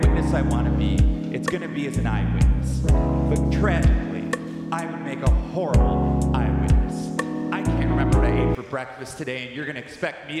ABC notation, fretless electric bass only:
X:1
M:6/8
L:1/8
Q:3/8=42
K:C#m
V:1 name="Fretless electric bass" clef=bass
C,,2 z2 ^A,,, ^B,,, | C,,2 z4 | C,,2 z2 ^A,,, A,,, |]